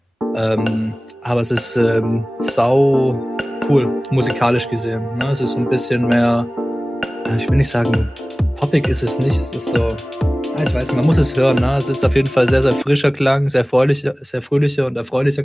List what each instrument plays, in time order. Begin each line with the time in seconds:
0.21 synth stab A#3 D4 F4 G4 A4, ambient pad G4
0.34 ambient pad A#4 A5
0.48 ambient pad F5
0.58 synth stab A#3 D4 F4 G4 A4
0.66 cross-stick
1.57 cross-stick
1.80 synth stab A#3 D4 F4 G4 A4
2.03 synth stab A#3 D4 F4 G4 A4
2.39 synth stab A#3 D4 F4 G4 A4
2.48 cross-stick
2.94 synth stab A#3 D4 F4 G4 A4
3.39 cross-stick
3.62 synth stab A#3 D4 F4 G4 A4, cross-stick
3.84 synth stab A#3 D4 F4 G4 A4
4.21 synth stab A#3 D4 F4 G4 A4
4.30 cross-stick
5.21 cross-stick
5.43 synth stab A#3 D4 F4 G4 A4
5.66 synth stab A#3 D4 F4 G4 A4
6.03 synth stab A#3 D4 F4 G4 A4
6.12 cross-stick
6.57 synth stab A#3 D4 F4 G4 A4
7.03 cross-stick
7.25 synth stab A#3 D4 F4 G4 A4, cross-stick
7.48 synth stab C4 D4 E4 F4 A4, ambient pad F4, kick
7.59 ambient pad D5
7.71 closed hi-hat
7.85 synth stab C4 D4 E4 F4 A4, closed hi-hat
7.93 kick, cross-stick
8.11 ambient pad E5
8.16 closed hi-hat
8.23 ambient pad C6
8.30 closed hi-hat
8.39 kick
8.62 closed hi-hat
8.76 closed hi-hat
8.84 kick, cross-stick
8.99 closed hi-hat
9.07 synth stab C4 D4 E4 F4 A4, closed hi-hat
9.21 closed hi-hat
9.30 synth stab C4 D4 E4 F4 A4, kick
9.53 closed hi-hat
9.67 synth stab C4 D4 E4 F4 A4, closed hi-hat
9.75 kick, cross-stick
9.90 closed hi-hat
9.98 closed hi-hat
10.12 closed hi-hat
10.21 synth stab C4 D4 E4 F4 A4, kick
10.44 closed hi-hat
10.58 closed hi-hat
10.66 kick, cross-stick
10.81 closed hi-hat
10.89 synth stab C4 D4 E4 F4 A4, cross-stick, closed hi-hat
11.03 closed hi-hat
11.12 synth stab C4 D4 E4 F4 A4, kick
11.35 closed hi-hat
11.48 synth stab C4 D4 E4 F4 A4, closed hi-hat
11.57 kick, cross-stick
11.80 closed hi-hat
11.94 closed hi-hat
12.03 kick
12.26 closed hi-hat
12.40 closed hi-hat
12.48 kick, cross-stick
12.62 closed hi-hat
12.71 synth stab C4 D4 E4 F4 A4, closed hi-hat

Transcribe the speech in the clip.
Ähm, aber es ist ähm, sau cool, musikalisch gesehen. Ne? Es ist so ein bisschen mehr ich will nicht sagen, poppig ist es nicht. Es ist so, ah, ich weiß nicht, man muss es hören. Ne? Es ist auf jeden Fall sehr, sehr frischer Klang, sehr fröhlicher, sehr fröhlicher und erfreulicher